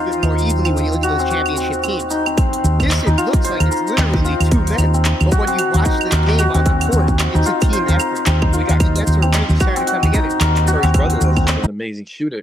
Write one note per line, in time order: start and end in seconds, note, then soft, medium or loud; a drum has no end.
0.00 0.20 D#2 medium
0.00 0.65 C4 medium
0.00 0.23 D#4 medium
0.00 1.09 F4 medium
0.00 2.25 A#4 medium
0.00 1.80 C5 medium
0.12 shaker soft
0.23 2.35 D#2 medium
0.23 2.10 D#4 medium
0.23 claves medium
0.23 shaker soft
0.39 shaker soft
0.50 shaker medium
0.65 1.19 C4 medium
0.65 claves medium
0.65 shaker soft
0.77 shaker soft
0.92 shaker soft
1.03 1.30 F#4 loud
1.03 claves medium
1.03 shaker medium
1.19 1.57 C4 loud
1.19 shaker soft
1.30 3.24 F#4 medium
1.30 shaker soft
1.46 claves medium
1.46 shaker soft
1.57 1.83 C4 medium
1.57 shaker medium
1.73 shaker soft
1.84 2.26 C4 medium
1.84 claves medium
1.84 shaker soft
2.00 shaker soft
2.10 3.06 D#4 medium
2.10 shaker medium
2.26 2.37 C4 medium
2.26 claves medium
2.26 shaker soft
2.37 2.79 C4 medium
2.37 kick loud
2.37 open hi-hat medium
2.37 claves medium
2.37 shaker soft
2.53 open hi-hat soft
2.64 2.98 D#2 loud
2.64 shaker medium
2.80 3.97 C4 medium
2.80 kick medium
2.80 claves medium
2.80 shaker soft
2.91 clap loud
2.91 open hi-hat medium
2.91 shaker soft
3.06 3.14 D#2 medium
3.06 4.13 D#4 loud
3.06 shaker soft
3.18 4.24 F4 loud
3.18 claves medium
3.18 shaker medium
3.33 kick loud
3.33 open hi-hat soft
3.33 shaker soft
3.44 6.08 C5 loud
3.44 open hi-hat medium
3.44 shaker soft
3.60 3.67 D#2 medium
3.60 3.71 A#4 medium
3.60 open hi-hat soft
3.60 claves medium
3.60 shaker soft
3.71 6.12 A#4 medium
3.71 shaker medium
3.87 shaker soft
3.98 4.32 D#2 medium
3.98 4.93 C4 medium
3.98 clap loud
3.98 open hi-hat medium
3.98 claves medium
3.98 shaker soft
4.13 4.51 D#4 medium
4.13 kick loud
4.24 5.38 F4 loud
4.24 shaker medium
4.40 4.72 D#2 medium
4.40 open hi-hat soft
4.40 claves medium
4.40 shaker soft
4.51 5.85 D#4 medium
4.51 kick loud
4.51 open hi-hat medium
4.51 shaker soft
4.67 open hi-hat soft
4.78 5.12 D#2 loud
4.78 claves medium
4.78 shaker medium
4.94 5.47 C4 medium
4.94 shaker soft
5.05 clap loud
5.05 open hi-hat medium
5.05 shaker soft
5.21 5.28 D#2 loud
5.21 claves medium
5.21 shaker soft
5.32 5.58 F#4 loud
5.32 kick loud
5.32 shaker medium
5.47 6.54 C4 loud
5.47 open hi-hat soft
5.47 shaker soft
5.58 6.38 F#4 medium
5.58 open hi-hat medium
5.58 claves medium
5.58 shaker soft
5.74 5.82 D#2 medium
5.74 open hi-hat soft
5.74 shaker soft
5.85 7.34 D#4 loud
5.85 kick medium
5.85 shaker medium
6.01 claves medium
6.01 shaker soft
6.12 6.46 D#2 loud
6.12 7.88 A#4 medium
6.12 clap loud
6.12 open hi-hat medium
6.12 shaker soft
6.27 clap soft
6.39 7.52 F#4 loud
6.39 claves medium
6.39 shaker medium
6.54 6.86 D#2 medium
6.54 6.65 C4 medium
6.54 open hi-hat soft
6.54 shaker soft
6.66 7.08 C4 loud
6.66 kick loud
6.66 open hi-hat medium
6.66 shaker soft
6.81 open hi-hat soft
6.81 claves medium
6.92 7.26 D#2 medium
6.92 shaker medium
7.08 8.26 C4 medium
7.08 kick medium
7.08 shaker soft
7.19 clap loud
7.19 open hi-hat medium
7.19 claves medium
7.19 shaker soft
7.35 7.42 D#2 loud
7.35 8.42 D#4 loud
7.35 shaker soft
7.46 8.53 F4 loud
7.46 shaker medium
7.62 kick loud
7.62 open hi-hat soft
7.62 claves medium
7.62 shaker soft
7.73 10.37 C5 loud
7.73 open hi-hat medium
7.73 shaker soft
7.88 7.96 D#2 medium
7.88 7.99 A#4 medium
7.88 open hi-hat soft
7.88 shaker soft
8.00 10.41 A#4 medium
8.00 claves medium
8.00 shaker medium
8.16 shaker soft
8.26 8.60 D#2 loud
8.26 9.22 C4 medium
8.26 clap loud
8.26 open hi-hat medium
8.26 shaker soft
8.42 8.80 D#4 loud
8.42 kick loud
8.42 claves medium
8.53 9.66 F4 loud
8.53 shaker medium
8.69 9.01 D#2 medium
8.69 open hi-hat soft
8.69 shaker soft
8.80 10.14 D#4 medium
8.80 kick loud
8.80 open hi-hat medium
8.80 claves medium
8.80 shaker soft
8.96 open hi-hat soft
9.07 9.41 D#2 medium
9.07 shaker medium
9.22 9.76 C4 medium
9.22 claves medium
9.22 shaker soft
9.34 clap loud
9.34 open hi-hat medium
9.34 shaker soft
9.49 9.57 D#2 loud
9.49 shaker soft
9.60 9.87 F#4 loud
9.60 kick loud
9.60 claves medium
9.60 shaker medium
9.76 10.83 C4 loud
9.76 open hi-hat soft
9.76 shaker soft
9.87 10.67 F#4 medium
9.87 open hi-hat medium
9.87 shaker soft
10.03 10.10 D#2 medium
10.03 open hi-hat soft
10.03 claves medium
10.03 shaker soft
10.14 11.63 D#4 loud
10.14 kick medium
10.14 shaker medium
10.30 shaker soft
10.40 10.74 D#2 loud
10.40 11.67 A#4 medium
10.40 clap loud
10.40 open hi-hat medium
10.40 claves medium
10.40 shaker soft
10.56 clap soft
10.56 open hi-hat soft
10.68 11.67 F#4 loud
10.68 shaker medium
10.83 11.15 D#2 loud
10.83 10.94 C4 loud
10.83 open hi-hat soft
10.83 claves medium
10.83 shaker soft
10.94 11.36 C4 loud
10.94 kick loud
10.94 open hi-hat medium
10.94 claves medium
10.94 shaker soft
11.10 open hi-hat soft
11.21 11.55 D#2 medium
11.21 shaker medium
11.37 11.67 C4 medium
11.37 kick medium
11.37 claves medium
11.37 shaker soft
11.48 clap medium
11.48 open hi-hat medium
11.48 shaker soft
11.63 11.67 D#2 loud
11.63 11.67 D#4 loud
11.63 shaker soft